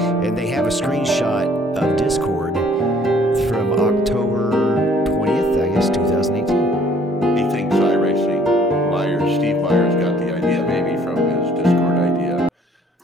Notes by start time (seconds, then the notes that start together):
Already playing: F3 D#4 A4 D5
0.56 D#4 A4 D5
0.82 C3
1.08 D#4 A4 D5
1.81 D#3 C#4 G4 C5
2.54 C#4 G4 C5
2.79 A#2
3.04 C#4 G4 C5
3.53 C4 G4 A#4
3.77 G#3
4.51 C4 G4 A#4
4.76 D#3
5.26 C4 G4 A#4
5.75 G3 B3 F4 G#4
6.48 B3 F4 G#4
6.73 D3
7.21 B3 F4 G#4
7.70 G3 D4 F4 A#4
8.45 D4 F4 A#4
8.70 D3
9.19 D4 F4 A#4
9.70 F3 A#3 D#4 G#4
10.42 A#3 D#4 G#4
10.67 C3
11.16 A#3 D#4 G#4
11.64 F3 C4 D#4 G#4
12.38 C4 D#4 G#4